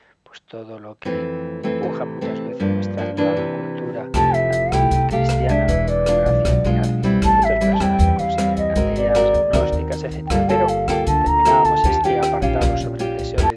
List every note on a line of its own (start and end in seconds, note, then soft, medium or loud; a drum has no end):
1.05 1.80 F2 medium
1.05 1.60 E3 soft
1.05 1.60 A3 soft
1.05 1.60 C4 medium
1.63 2.18 E3 soft
1.63 2.18 A3 medium
1.63 2.19 C4 medium
1.83 2.58 C3 medium
2.21 2.46 E3 soft
2.21 2.46 A3 soft
2.21 2.46 C4 soft
2.60 3.35 G2 medium
2.60 2.95 F3 medium
2.60 2.95 A#3 soft
2.60 2.96 D4 medium
2.98 3.09 F3 soft
2.98 3.10 A#3 soft
2.98 3.10 D4 soft
3.17 3.91 E3 medium
3.17 3.92 A#3 soft
3.17 3.92 D4 medium
3.37 4.12 C3 medium
4.14 4.68 F1 medium
4.14 4.89 F3 medium
4.14 4.69 A3 medium
4.14 4.69 E4 soft
4.14 4.69 G4 medium
4.14 4.36 A5 loud
4.14 kick medium
4.14 cross-stick medium
4.14 closed hi-hat soft
4.34 4.75 E5 medium
4.34 closed hi-hat soft
4.53 closed hi-hat soft
4.72 4.90 C2 medium
4.72 5.08 A3 medium
4.72 5.08 E4 medium
4.72 5.08 G4 medium
4.72 5.11 G5 medium
4.72 kick soft
4.72 cross-stick medium
4.72 closed hi-hat soft
4.91 5.09 C2 medium
4.91 5.67 C3 medium
4.91 kick soft
4.91 closed hi-hat soft
5.11 5.64 C2 medium
5.11 5.46 A3 medium
5.11 5.47 G4 medium
5.11 5.52 F5 medium
5.11 closed hi-hat soft
5.29 cross-stick medium
5.29 closed hi-hat soft
5.49 6.04 G#3 medium
5.49 6.04 D4 medium
5.49 5.90 E5 medium
5.49 kick soft
5.49 closed hi-hat soft
5.68 6.22 E1 medium
5.68 6.43 E3 soft
5.68 kick medium
5.68 closed hi-hat soft
5.88 6.65 D5 medium
5.88 closed hi-hat soft
6.06 6.62 G#3 soft
6.06 6.62 D4 medium
6.06 6.62 F4 medium
6.06 cross-stick medium
6.06 closed hi-hat soft
6.26 6.44 B1 medium
6.26 kick soft
6.26 closed hi-hat soft
6.45 6.63 B1 medium
6.45 7.21 B2 medium
6.45 kick medium
6.45 cross-stick soft
6.45 closed hi-hat soft
6.64 7.18 B1 medium
6.64 7.00 G#3 medium
6.64 7.01 D4 medium
6.64 7.01 F4 medium
6.64 closed hi-hat soft
6.83 closed hi-hat soft
7.03 7.60 G3 medium
7.03 7.60 C4 medium
7.03 7.60 E4 medium
7.03 kick soft
7.03 closed hi-hat soft
7.22 7.76 A1 medium
7.22 7.97 A2 medium
7.22 7.46 A5 loud
7.22 kick soft
7.22 cross-stick soft
7.22 closed hi-hat soft
7.42 7.75 E5 medium
7.42 closed hi-hat soft
7.61 7.77 G3 medium
7.61 7.77 C4 soft
7.61 7.77 E4 medium
7.61 closed hi-hat soft
7.73 7.83 A5 medium
7.80 7.98 E2 medium
7.80 8.35 G3 medium
7.80 8.35 C4 medium
7.80 8.35 E4 medium
7.80 8.21 G5 medium
7.80 kick soft
7.80 cross-stick medium
7.80 closed hi-hat soft
7.99 8.17 E2 medium
7.99 8.74 E3 medium
7.99 kick medium
7.99 closed hi-hat soft
8.18 8.72 E2 medium
8.18 8.57 F5 medium
8.18 closed hi-hat soft
8.38 8.75 G3 soft
8.38 8.74 C4 soft
8.38 8.75 E4 medium
8.38 cross-stick medium
8.38 closed hi-hat soft
8.57 8.99 D#5 medium
8.57 kick soft
8.57 closed hi-hat soft
8.76 9.30 G#1 medium
8.76 9.51 G#3 medium
8.76 9.11 C4 medium
8.76 9.12 F#4 medium
8.76 9.12 A#4 medium
8.76 kick medium
8.76 closed hi-hat soft
8.96 9.74 D5 medium
8.96 closed hi-hat soft
9.15 9.40 C4 soft
9.15 9.40 F#4 medium
9.15 9.40 A#4 medium
9.15 cross-stick medium
9.15 closed hi-hat soft
9.34 9.52 D#2 medium
9.34 kick soft
9.34 closed hi-hat soft
9.53 9.71 D#2 loud
9.53 10.28 D#3 medium
9.53 10.27 C4 medium
9.53 10.28 F#4 soft
9.53 10.28 A#4 medium
9.53 kick medium
9.53 cross-stick medium
9.53 closed hi-hat soft
9.72 10.26 D#2 medium
9.72 closed hi-hat soft
9.92 closed hi-hat soft
10.11 kick soft
10.11 closed hi-hat soft
10.27 10.84 G1 medium
10.27 10.51 F5 medium
10.27 10.32 G5 medium
10.27 kick medium
10.27 cross-stick medium
10.27 closed hi-hat soft
10.31 11.06 G3 medium
10.31 10.42 A#3 medium
10.31 10.42 F4 medium
10.31 10.42 A4 medium
10.49 10.85 A#3 medium
10.49 10.85 F4 medium
10.49 10.85 A4 medium
10.49 10.70 A5 medium
10.49 closed hi-hat soft
10.68 10.90 F5 medium
10.68 closed hi-hat soft
10.88 11.06 D2 medium
10.88 11.43 A#3 medium
10.88 11.43 F4 medium
10.88 11.43 A4 medium
10.88 11.07 G5 medium
10.88 kick soft
10.88 cross-stick medium
10.88 closed hi-hat soft
11.07 11.25 D2 medium
11.07 11.82 D3 medium
11.07 11.29 A5 medium
11.07 kick medium
11.07 closed hi-hat soft
11.26 11.80 D2 medium
11.26 11.67 A#5 loud
11.26 closed hi-hat soft
11.45 11.83 A#3 soft
11.45 11.83 F4 medium
11.45 11.83 A4 medium
11.45 cross-stick soft
11.45 closed hi-hat soft
11.65 12.06 A5 medium
11.65 kick soft
11.65 closed hi-hat soft
11.84 12.38 D#2 medium
11.84 12.60 D#3 soft
11.84 11.96 C#4 medium
11.84 11.96 F4 medium
11.84 11.96 G4 medium
11.84 kick medium
11.84 closed hi-hat soft
12.04 12.40 C#4 medium
12.04 12.40 F4 medium
12.04 12.40 G4 medium
12.04 12.42 G5 medium
12.04 closed hi-hat soft
12.23 cross-stick medium
12.23 closed hi-hat soft
12.42 12.60 A#1 medium
12.42 12.97 C#4 medium
12.42 12.97 F4 medium
12.42 12.97 G4 medium
12.42 12.78 F5 medium
12.42 kick soft
12.42 closed hi-hat soft
12.61 12.79 A#1 loud
12.61 13.37 A#2 medium
12.61 kick medium
12.61 cross-stick medium
12.61 closed hi-hat soft
12.80 13.34 A#1 medium
12.80 closed hi-hat soft
12.99 13.37 C#4 medium
12.99 13.37 F4 soft
12.99 13.37 G4 medium
12.99 closed hi-hat soft
13.19 kick soft
13.19 closed hi-hat soft
13.38 13.50 F2 medium
13.38 13.50 F3 soft
13.38 13.50 A3 medium
13.38 13.50 E4 medium
13.38 13.50 G4 medium
13.38 kick medium
13.38 cross-stick medium
13.38 closed hi-hat soft
13.43 13.50 A5 loud